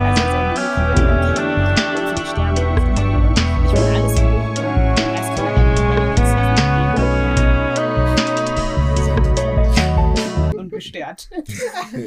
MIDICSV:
0, 0, Header, 1, 8, 480
1, 0, Start_track
1, 0, Key_signature, 3, "major"
1, 0, Tempo, 800000
1, 581, Time_signature, 4, 2, 24, 8
1, 6314, End_track
2, 0, Start_track
2, 0, Title_t, "Analog synth pad"
2, 0, Program_c, 0, 89
2, 0, Note_on_c, 0, 76, 76
2, 0, Note_on_c, 0, 79, 85
2, 0, Note_on_c, 0, 86, 91
2, 561, Note_off_c, 0, 86, 0
2, 581, Note_on_c, 0, 85, 92
2, 2236, Note_off_c, 0, 76, 0
2, 2236, Note_off_c, 0, 79, 0
2, 2261, Note_on_c, 0, 73, 90
2, 2262, Note_on_c, 0, 80, 78
2, 4157, Note_off_c, 0, 85, 0
2, 4162, Note_off_c, 0, 80, 0
2, 4179, Note_on_c, 0, 83, 91
2, 4180, Note_on_c, 0, 75, 83
2, 6314, Note_off_c, 0, 73, 0
2, 6314, Note_off_c, 0, 75, 0
2, 6314, Note_off_c, 0, 83, 0
2, 6314, End_track
3, 0, Start_track
3, 0, Title_t, "Grand piano"
3, 0, Program_c, 1, 0
3, 0, Control_c, 1, 64, 127
3, 0, Note_on_c, 1, 50, 77
3, 0, Note_on_c, 1, 59, 82
3, 0, Note_on_c, 1, 64, 79
3, 0, Note_on_c, 1, 76, 89
3, 0, Note_on_c, 1, 79, 76
3, 544, Note_off_c, 1, 59, 0
3, 552, Note_off_c, 1, 50, 0
3, 556, Note_on_c, 1, 59, 67
3, 558, Note_off_c, 1, 64, 0
3, 565, Note_off_c, 1, 79, 0
3, 570, Note_on_c, 1, 50, 63
3, 584, Note_on_c, 1, 64, 67
3, 591, Note_off_c, 1, 76, 0
3, 598, Note_on_c, 1, 67, 61
3, 611, Note_on_c, 1, 74, 59
3, 635, Note_off_c, 1, 74, 0
3, 651, Note_on_c, 1, 76, 79
3, 2224, Note_off_c, 1, 59, 0
3, 2231, Note_off_c, 1, 50, 0
3, 2237, Note_on_c, 1, 56, 88
3, 2238, Note_off_c, 1, 64, 0
3, 2245, Note_off_c, 1, 67, 0
3, 2250, Note_on_c, 1, 61, 78
3, 2265, Note_on_c, 1, 64, 77
3, 2268, Control_c, 1, 64, 0
3, 2272, Note_off_c, 1, 76, 0
3, 2278, Note_on_c, 1, 68, 75
3, 2292, Note_on_c, 1, 73, 97
3, 2369, Control_c, 1, 64, 127
3, 4145, Note_off_c, 1, 56, 0
3, 4151, Note_off_c, 1, 61, 0
3, 4158, Note_on_c, 1, 57, 73
3, 4159, Note_off_c, 1, 64, 0
3, 4165, Note_off_c, 1, 68, 0
3, 4171, Note_on_c, 1, 59, 65
3, 4172, Note_off_c, 1, 73, 0
3, 4185, Note_on_c, 1, 63, 66
3, 4189, Control_c, 1, 64, 0
3, 4199, Note_on_c, 1, 66, 65
3, 4212, Note_on_c, 1, 71, 78
3, 4276, Control_c, 1, 64, 127
3, 5624, Note_on_c, 1, 73, 75
3, 5734, Note_off_c, 1, 73, 0
3, 5745, Note_on_c, 1, 75, 74
3, 5855, Note_off_c, 1, 75, 0
3, 5864, Note_on_c, 1, 78, 74
3, 5974, Note_off_c, 1, 78, 0
3, 5985, Note_on_c, 1, 81, 78
3, 6065, Note_off_c, 1, 57, 0
3, 6072, Note_off_c, 1, 59, 0
3, 6079, Note_off_c, 1, 63, 0
3, 6086, Note_off_c, 1, 66, 0
3, 6092, Note_off_c, 1, 71, 0
3, 6314, Note_off_c, 1, 81, 0
3, 6314, End_track
4, 0, Start_track
4, 0, Title_t, "Alto saxophone"
4, 0, Program_c, 2, 65
4, 0, Note_on_c, 2, 59, 111
4, 348, Note_on_c, 2, 61, 111
4, 357, Note_off_c, 2, 59, 0
4, 825, Note_on_c, 2, 62, 113
4, 834, Note_off_c, 2, 61, 0
4, 1543, Note_off_c, 2, 62, 0
4, 2743, Note_on_c, 2, 54, 91
4, 3198, Note_off_c, 2, 54, 0
4, 3222, Note_on_c, 2, 56, 101
4, 3703, Note_on_c, 2, 59, 111
4, 3712, Note_off_c, 2, 56, 0
4, 4184, Note_on_c, 2, 61, 114
4, 4193, Note_off_c, 2, 59, 0
4, 4664, Note_on_c, 2, 63, 108
4, 4673, Note_off_c, 2, 61, 0
4, 5382, Note_off_c, 2, 63, 0
4, 6314, End_track
5, 0, Start_track
5, 0, Title_t, "Clean electric guitar"
5, 0, Program_c, 3, 27
5, 0, Note_on_c, 3, 52, 90
5, 0, Note_on_c, 3, 59, 66
5, 0, Note_on_c, 3, 62, 64
5, 93, Note_off_c, 3, 59, 0
5, 100, Note_on_c, 3, 59, 61
5, 341, Note_off_c, 3, 62, 0
5, 578, Note_off_c, 3, 52, 0
5, 580, Note_on_c, 3, 52, 92
5, 583, Note_on_c, 3, 67, 76
5, 820, Note_on_c, 3, 62, 69
5, 1052, Note_off_c, 3, 67, 0
5, 1059, Note_on_c, 3, 67, 76
5, 1293, Note_off_c, 3, 62, 0
5, 1300, Note_on_c, 3, 62, 66
5, 1532, Note_off_c, 3, 59, 0
5, 1539, Note_on_c, 3, 59, 68
5, 1773, Note_off_c, 3, 62, 0
5, 1780, Note_on_c, 3, 62, 69
5, 2011, Note_off_c, 3, 59, 0
5, 2018, Note_on_c, 3, 59, 63
5, 2259, Note_on_c, 3, 45, 90
5, 2307, Note_off_c, 3, 59, 0
5, 2308, Note_off_c, 3, 62, 0
5, 2308, Note_off_c, 3, 67, 0
5, 2491, Note_off_c, 3, 45, 0
5, 2498, Note_on_c, 3, 45, 92
5, 2502, Note_on_c, 3, 64, 77
5, 2680, Note_off_c, 3, 52, 0
5, 2739, Note_on_c, 3, 61, 70
5, 2971, Note_off_c, 3, 64, 0
5, 2979, Note_on_c, 3, 64, 75
5, 3217, Note_off_c, 3, 61, 0
5, 3219, Note_on_c, 3, 59, 63
5, 3339, Note_off_c, 3, 59, 0
5, 3339, Note_on_c, 3, 61, 58
5, 3459, Note_on_c, 3, 56, 67
5, 3698, Note_off_c, 3, 61, 0
5, 3701, Note_on_c, 3, 59, 66
5, 3822, Note_off_c, 3, 59, 0
5, 3822, Note_on_c, 3, 61, 53
5, 3933, Note_off_c, 3, 56, 0
5, 3941, Note_on_c, 3, 56, 64
5, 4179, Note_off_c, 3, 45, 0
5, 4181, Note_on_c, 3, 47, 88
5, 4228, Note_off_c, 3, 64, 0
5, 4229, Note_off_c, 3, 56, 0
5, 4229, Note_off_c, 3, 61, 0
5, 4413, Note_off_c, 3, 47, 0
5, 4420, Note_on_c, 3, 47, 90
5, 4424, Note_on_c, 3, 63, 81
5, 4660, Note_on_c, 3, 57, 63
5, 4898, Note_off_c, 3, 63, 0
5, 4900, Note_on_c, 3, 61, 73
5, 5021, Note_off_c, 3, 61, 0
5, 5021, Note_on_c, 3, 63, 64
5, 5133, Note_off_c, 3, 57, 0
5, 5140, Note_on_c, 3, 57, 62
5, 5381, Note_on_c, 3, 54, 65
5, 5614, Note_off_c, 3, 57, 0
5, 5621, Note_on_c, 3, 57, 63
5, 5854, Note_off_c, 3, 54, 0
5, 5861, Note_on_c, 3, 54, 64
5, 6093, Note_off_c, 3, 57, 0
5, 6100, Note_on_c, 3, 57, 63
5, 6314, Note_off_c, 3, 47, 0
5, 6314, Note_off_c, 3, 54, 0
5, 6314, Note_off_c, 3, 57, 0
5, 6314, Note_off_c, 3, 63, 0
5, 6314, End_track
6, 0, Start_track
6, 0, Title_t, "Fingered electric bass"
6, 0, Program_c, 4, 33
6, 0, Note_on_c, 4, 31, 96
6, 99, Note_off_c, 4, 31, 0
6, 99, Note_on_c, 4, 28, 108
6, 302, Note_off_c, 4, 28, 0
6, 461, Note_on_c, 4, 27, 90
6, 562, Note_off_c, 4, 27, 0
6, 580, Note_on_c, 4, 28, 104
6, 782, Note_off_c, 4, 28, 0
6, 940, Note_on_c, 4, 30, 89
6, 1041, Note_off_c, 4, 30, 0
6, 1422, Note_on_c, 4, 28, 94
6, 1724, Note_off_c, 4, 28, 0
6, 1780, Note_on_c, 4, 31, 93
6, 1982, Note_off_c, 4, 31, 0
6, 2020, Note_on_c, 4, 28, 106
6, 2260, Note_off_c, 4, 28, 0
6, 2260, Note_on_c, 4, 33, 95
6, 2664, Note_off_c, 4, 33, 0
6, 2861, Note_on_c, 4, 33, 89
6, 2962, Note_off_c, 4, 33, 0
6, 3341, Note_on_c, 4, 35, 87
6, 3643, Note_off_c, 4, 35, 0
6, 3702, Note_on_c, 4, 33, 97
6, 3942, Note_off_c, 4, 33, 0
6, 3942, Note_on_c, 4, 37, 102
6, 4143, Note_off_c, 4, 37, 0
6, 4183, Note_on_c, 4, 35, 94
6, 4585, Note_off_c, 4, 35, 0
6, 4781, Note_on_c, 4, 35, 83
6, 4882, Note_off_c, 4, 35, 0
6, 5262, Note_on_c, 4, 37, 89
6, 5622, Note_off_c, 4, 37, 0
6, 5622, Note_on_c, 4, 35, 91
6, 5823, Note_off_c, 4, 35, 0
6, 5862, Note_on_c, 4, 39, 98
6, 6063, Note_off_c, 4, 39, 0
6, 6222, Note_on_c, 4, 39, 99
6, 6314, Note_off_c, 4, 39, 0
6, 6314, End_track
7, 0, Start_track
7, 0, Title_t, "Muted fingered electric bass strokes"
7, 1300, Note_on_c, 9, 29, 53
7, 1360, Note_off_c, 9, 29, 0
7, 3221, Note_on_c, 9, 29, 50
7, 3281, Note_off_c, 9, 29, 0
7, 5141, Note_on_c, 9, 29, 48
7, 5201, Note_off_c, 9, 29, 0
7, 6314, End_track
8, 0, Start_track
8, 0, Title_t, "Drums"
8, 96, Note_on_c, 9, 42, 75
8, 101, Note_on_c, 9, 38, 127
8, 156, Note_off_c, 9, 42, 0
8, 161, Note_off_c, 9, 38, 0
8, 335, Note_on_c, 9, 46, 70
8, 395, Note_off_c, 9, 46, 0
8, 580, Note_on_c, 9, 36, 122
8, 580, Note_on_c, 9, 42, 87
8, 640, Note_off_c, 9, 36, 0
8, 640, Note_off_c, 9, 42, 0
8, 816, Note_on_c, 9, 42, 68
8, 876, Note_off_c, 9, 42, 0
8, 1059, Note_on_c, 9, 42, 65
8, 1064, Note_on_c, 9, 38, 127
8, 1119, Note_off_c, 9, 42, 0
8, 1124, Note_off_c, 9, 38, 0
8, 1180, Note_on_c, 9, 42, 37
8, 1240, Note_off_c, 9, 42, 0
8, 1300, Note_on_c, 9, 42, 69
8, 1360, Note_off_c, 9, 42, 0
8, 1540, Note_on_c, 9, 42, 76
8, 1600, Note_off_c, 9, 42, 0
8, 1661, Note_on_c, 9, 36, 101
8, 1663, Note_on_c, 9, 37, 95
8, 1721, Note_off_c, 9, 36, 0
8, 1723, Note_off_c, 9, 37, 0
8, 1779, Note_on_c, 9, 42, 73
8, 1839, Note_off_c, 9, 42, 0
8, 1899, Note_on_c, 9, 36, 104
8, 1959, Note_off_c, 9, 36, 0
8, 2017, Note_on_c, 9, 42, 73
8, 2023, Note_on_c, 9, 38, 125
8, 2077, Note_off_c, 9, 42, 0
8, 2083, Note_off_c, 9, 38, 0
8, 2138, Note_on_c, 9, 36, 95
8, 2198, Note_off_c, 9, 36, 0
8, 2255, Note_on_c, 9, 46, 72
8, 2315, Note_off_c, 9, 46, 0
8, 2498, Note_on_c, 9, 42, 89
8, 2500, Note_on_c, 9, 36, 127
8, 2558, Note_off_c, 9, 42, 0
8, 2560, Note_off_c, 9, 36, 0
8, 2736, Note_on_c, 9, 42, 70
8, 2796, Note_off_c, 9, 42, 0
8, 2859, Note_on_c, 9, 36, 99
8, 2919, Note_off_c, 9, 36, 0
8, 2980, Note_on_c, 9, 42, 67
8, 2984, Note_on_c, 9, 38, 127
8, 3040, Note_off_c, 9, 42, 0
8, 3044, Note_off_c, 9, 38, 0
8, 3101, Note_on_c, 9, 42, 37
8, 3161, Note_off_c, 9, 42, 0
8, 3221, Note_on_c, 9, 42, 65
8, 3281, Note_off_c, 9, 42, 0
8, 3340, Note_on_c, 9, 36, 102
8, 3400, Note_off_c, 9, 36, 0
8, 3460, Note_on_c, 9, 42, 78
8, 3520, Note_off_c, 9, 42, 0
8, 3584, Note_on_c, 9, 37, 97
8, 3644, Note_off_c, 9, 37, 0
8, 3701, Note_on_c, 9, 42, 76
8, 3702, Note_on_c, 9, 36, 97
8, 3761, Note_off_c, 9, 42, 0
8, 3762, Note_off_c, 9, 36, 0
8, 3938, Note_on_c, 9, 42, 74
8, 3944, Note_on_c, 9, 38, 127
8, 3998, Note_off_c, 9, 42, 0
8, 4004, Note_off_c, 9, 38, 0
8, 4178, Note_on_c, 9, 46, 68
8, 4238, Note_off_c, 9, 46, 0
8, 4421, Note_on_c, 9, 36, 114
8, 4421, Note_on_c, 9, 42, 90
8, 4481, Note_off_c, 9, 36, 0
8, 4481, Note_off_c, 9, 42, 0
8, 4657, Note_on_c, 9, 42, 66
8, 4717, Note_off_c, 9, 42, 0
8, 4901, Note_on_c, 9, 42, 41
8, 4906, Note_on_c, 9, 38, 127
8, 4961, Note_off_c, 9, 42, 0
8, 4962, Note_on_c, 9, 42, 49
8, 4966, Note_off_c, 9, 38, 0
8, 5022, Note_off_c, 9, 42, 0
8, 5022, Note_on_c, 9, 42, 56
8, 5080, Note_off_c, 9, 42, 0
8, 5080, Note_on_c, 9, 42, 61
8, 5140, Note_off_c, 9, 42, 0
8, 5140, Note_on_c, 9, 46, 48
8, 5200, Note_off_c, 9, 46, 0
8, 5381, Note_on_c, 9, 42, 74
8, 5441, Note_off_c, 9, 42, 0
8, 5502, Note_on_c, 9, 36, 101
8, 5506, Note_on_c, 9, 37, 97
8, 5562, Note_off_c, 9, 36, 0
8, 5566, Note_off_c, 9, 37, 0
8, 5622, Note_on_c, 9, 42, 76
8, 5682, Note_off_c, 9, 42, 0
8, 5740, Note_on_c, 9, 36, 103
8, 5800, Note_off_c, 9, 36, 0
8, 5858, Note_on_c, 9, 42, 77
8, 5864, Note_on_c, 9, 38, 121
8, 5918, Note_off_c, 9, 42, 0
8, 5924, Note_off_c, 9, 38, 0
8, 5978, Note_on_c, 9, 36, 91
8, 6038, Note_off_c, 9, 36, 0
8, 6096, Note_on_c, 9, 46, 71
8, 6103, Note_on_c, 9, 38, 73
8, 6156, Note_off_c, 9, 46, 0
8, 6163, Note_off_c, 9, 38, 0
8, 6314, End_track
0, 0, End_of_file